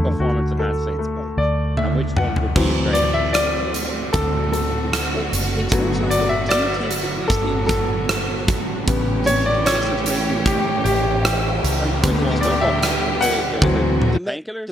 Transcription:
Already playing: grand piano D3 A3
0.00 fingered electric bass E2
0.19 fingered electric bass D2, grand piano F#4
0.59 grand piano A4
0.99 grand piano A3
1.37 fingered electric bass D2, grand piano D5
1.77 grand piano E5, high tom
2.17 grand piano F#5, mid tom
2.36 floor tom
2.55 fingered electric bass D2, string section D3 A3 C4 F#4, grand piano E3 F#3 C4, kick, crash
2.93 grand piano D5, closed hi-hat
3.14 grand piano E5
3.33 grand piano D5, cross-stick, closed hi-hat
3.74 closed hi-hat
4.13 fingered electric bass D2, grand piano A4, kick, closed hi-hat
4.52 grand piano A4, closed hi-hat
4.93 cross-stick, closed hi-hat
5.33 fingered electric bass F#1, closed hi-hat
5.71 fingered electric bass G1, string section F#3 B3, grand piano F#3 A3 B3, kick, closed hi-hat
6.10 grand piano D5, closed hi-hat
6.29 grand piano E5
6.49 grand piano D5, cross-stick, closed hi-hat
6.91 closed hi-hat
7.28 fingered electric bass G1, grand piano A4, kick, closed hi-hat
7.67 grand piano A4, kick, closed hi-hat
8.09 cross-stick, closed hi-hat
8.48 kick, closed hi-hat
8.87 fingered electric bass A1, grand piano C#3 G3 B3, string section E3 A3 C#4 G4, kick, closed hi-hat, noise sweep
9.26 grand piano C#5, closed hi-hat
9.46 grand piano D5
9.66 grand piano C#5, cross-stick, closed hi-hat
10.06 closed hi-hat
10.46 grand piano G4, kick, closed hi-hat
10.84 fingered electric bass A1, grand piano G4, closed hi-hat
11.25 cross-stick, closed hi-hat
11.64 fingered electric bass C#2, closed hi-hat
12.03 fingered electric bass D2, string section D3 G3 B3 G4, grand piano D3 G3 B3, kick, closed hi-hat
12.41 grand piano D5, closed hi-hat
12.61 grand piano E5
12.83 cross-stick, closed hi-hat
13.21 grand piano F#5, closed hi-hat
13.61 fingered electric bass D2, grand piano E3 F#3 C4, string section A3 C4 F#4, kick, high tom
14.02 mid tom

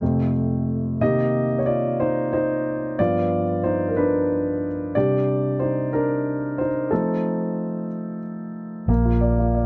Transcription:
Already playing: grand piano F4 C5
0.01 grand piano F2 C3 A3
1.01 grand piano C3 D#3 A#3 G4 D#5
1.59 grand piano C#5
1.66 grand piano F4 D5
2.00 grand piano D#4 C5
2.33 grand piano D#4 C5
2.99 grand piano G2 F3 B3 F4 D5
3.64 grand piano D#4 C5
3.88 grand piano A#4
3.96 grand piano D4 B4
4.95 grand piano C3 G3 D4 G4 D5
5.59 grand piano D#4 C5
5.93 grand piano D4 A#4
6.58 grand piano D#4 C5
6.91 grand piano F3 A3 C4 D#4 A4
8.88 fingered electric bass A#1, grand piano A#3
9.05 grand piano F4
9.21 grand piano D5
9.39 grand piano F4
9.55 grand piano D5

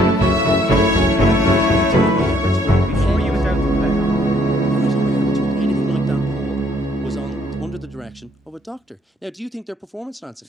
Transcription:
Already playing: analog synth bass F#2, analog synth pad E3 A3 C#4 C#5, synth pluck F#3, viola section A3 E4, french horn section A3 E4, violin section A4 A5, grand piano B4 B5
0.20 tuba F#1, double bass section F#1, cello section F#2, analog synth bass F#2, viola section F#3 C#4, synth pluck A3, grand piano C#5 C#6, violin section E5 E6, taiko low
0.45 tuba F#1, double bass section F#1, analog synth bass F#2, cello section F#2, viola section E3 A3, synth pluck A3, taiko rim
0.69 tuba F#1, double bass section F#1, analog synth bass F#2, cello section F#2, synth pluck F#3, viola section A3 E4, violin section C#5 C#6, grand piano B5, taiko
0.94 tuba F#1, double bass section F#1, analog synth bass F#2, cello section F#2, viola section F#3 C#4, synth pluck A3, taiko low
1.19 tuba F#1, double bass section F#1, analog synth bass F#2, cello section F#2, synth pluck F#3, viola section A3 E4, violin section C#5 C#6, taiko
1.44 tuba F#1, double bass section F#1, analog synth bass F#2, cello section F#2, viola section F#3 C#4, synth pluck A3, taiko low
1.68 tuba F#1, double bass section F#1, analog synth bass F#2, cello section F#2, viola section E3 A3, synth pluck E4, taiko low
1.93 tuba F#1, double bass section F#1, cello section F#2, analog synth bass F#2, synth pluck F#3, viola section A3 E4, violin section B4 B5, taiko rim
2.18 tuba F#1, double bass section F#1, cello section F#2, analog synth bass F#2, viola section F#3 C#4, synth pluck A3, violin section C#5 C#6, taiko low
2.42 tuba F#1, double bass section F#1, analog synth bass F#2, cello section F#2, viola section E3 A3, synth pluck A3
2.67 tuba F#1, double bass section F#1, cello section F#2, analog synth bass F#2, synth pluck F#3, viola section A3 E4, taiko
2.92 tuba C#2, double bass section C#2, cello section C#2, analog synth pad E3 G#3 C#4 B4, viola section B3 E4, french horn section B3 E4, violin section C#5 C#6, taiko, sub drop

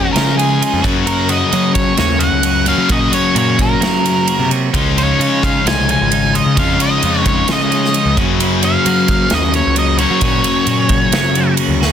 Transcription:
Already playing: overdriven electric guitar C#3 G#3 C#4, clean electric guitar F3 G#3 D#4 F4, lead electric guitar G#4
0.13 clean electric guitar C#3 F3 G#3 D#4, picked electric bass C#3, lead electric guitar A#4, snare, ride
0.17 clean electric guitar F4
0.36 clean electric guitar G#3 D#4 F4, lead electric guitar G#4, ride
0.60 clean electric guitar F3 G#3 D#4 F4, ride
0.73 picked electric bass F2
0.82 overdriven electric guitar F#2 C#3 F#3, picked electric bass F#2, clean electric guitar F#3 A#3 C#4 F#4, kick, ride
1.05 clean electric guitar F#3 A#3 C#4 F#4, lead electric guitar A#4, ride
1.29 clean electric guitar A#3 C#4 F#4, lead electric guitar D#5, ride
1.51 clean electric guitar F#3 A#3 C#4 F#4, picked electric bass F#3, ride
1.74 lead electric guitar C#5, kick, ride
1.97 picked electric bass D#2, clean electric guitar F#3 A#3 C#4 F#4, lead electric guitar C#5, snare, ride
2.19 clean electric guitar C#4 F#4, lead electric guitar F#5, ride
2.23 clean electric guitar A#3
2.32 picked electric bass C#2
2.43 clean electric guitar F#3 A#3 C#4 F#4, ride
2.65 overdriven electric guitar F#2 C#3 F#3, clean electric guitar A#3 C#4 F#4, lead electric guitar F5, ride
2.78 picked electric bass F#3
2.88 picked electric bass A#2, clean electric guitar F#3 A#3 C#4 F#4, lead electric guitar D#5, kick, ride
3.10 clean electric guitar A#3 C#4 F#4, lead electric guitar C#5, ride
3.33 picked electric bass A#2, clean electric guitar F#3 A#3 C#4 F#4, ride
3.38 lead electric guitar C#5
3.59 lead electric guitar A#4, kick, ride
3.80 clean electric guitar F#3 A#3 C#4 F#4, picked electric bass F#3, snare, ride
4.03 clean electric guitar A#3 C#4 F#4, ride
4.26 clean electric guitar F#3 A#3 F#4, ride
4.39 picked electric bass C3
4.49 clean electric guitar A#3 C#4 F#4, ride
4.73 picked electric bass C#2, clean electric guitar C#3 F3 G#3 D#4 F4, overdriven electric guitar C#3 G#3 C#4, kick, ride
4.96 clean electric guitar G#3 D#4 F4, lead electric guitar C#5, ride
5.18 picked electric bass C#3, clean electric guitar F3 G#3 D#4 F4, ride
5.43 lead electric guitar F5, kick, ride
5.66 picked electric bass C2, clean electric guitar F3 G#3 D#4 F4, lead electric guitar G#5, snare, ride
5.89 clean electric guitar G#3 D#4 F4, lead electric guitar G#5, ride
6.01 picked electric bass G#1
6.11 clean electric guitar F3 G#3 D#4 F4, ride
6.33 clean electric guitar G#3 D#4 F4, lead electric guitar D#5, ride
6.46 picked electric bass C#3
6.55 picked electric bass F2, clean electric guitar C#3 F3 G#3 D#4 F4, overdriven electric guitar C#3 G#3, lead electric guitar F5, kick, ride
6.59 overdriven electric guitar C#4
6.79 clean electric guitar G#3 D#4 F4, lead electric guitar D#5, ride
7.02 picked electric bass F2, clean electric guitar F3 G#3 D#4 F4, ride
7.26 lead electric guitar C#5, kick, ride
7.48 clean electric guitar C#3 F3 G#3 D#4 F4, picked electric bass C#3, snare, ride
7.53 lead electric guitar D#5
7.71 clean electric guitar G#3 D#4 F4, ride
7.85 snare
7.94 clean electric guitar F3 G#3 D#4 F4, ride
8.05 picked electric bass C#2
8.17 overdriven electric guitar F#2 C#3 F#3, picked electric bass F#2, clean electric guitar F#2 C#3 F#3 A#3 C#4 F#4, kick, ride
8.39 clean electric guitar F#2 C#3 F#3 A#3 C#4 F#4, ride
8.62 clean electric guitar F#3 A#3 C#4 F#4, lead electric guitar F5, ride
8.85 clean electric guitar F#3 A#3 C#4 F#4, picked electric bass F#3, ride
9.08 kick, ride
9.30 picked electric bass D#2, clean electric guitar F#2 C#3 F#3 A#3 C#4 F#4, snare, ride
9.34 lead electric guitar D#5
9.52 clean electric guitar F#3 A#3 C#4 F#4, lead electric guitar C#5, ride
9.67 picked electric bass C#2
9.75 clean electric guitar F#3 A#3 C#4 F#4, lead electric guitar D#5, ride
9.98 overdriven electric guitar F#2 C#3 F#3, clean electric guitar F#3 A#3 C#4 F#4, lead electric guitar C#5, ride
10.10 picked electric bass F#3
10.21 clean electric guitar F#2 C#3 F#3 A#3 C#4 F#4, picked electric bass A#2, kick, ride
10.44 clean electric guitar F#3 A#3 C#4 F#4, ride
10.66 picked electric bass A#2, clean electric guitar F#3 A#3 C#4 F#4, ride
10.89 kick, ride
11.12 clean electric guitar F#2 C#3 F#3 A#3 C#4 F#4, picked electric bass F#3, snare, ride
11.34 clean electric guitar F#3 A#3 C#4 F#4, ride
11.57 clean electric guitar F#3 A#3 C#4 F#4, ride
11.68 picked electric bass D2
11.81 clean electric guitar F#3 A#3 C#4 F#4, snare

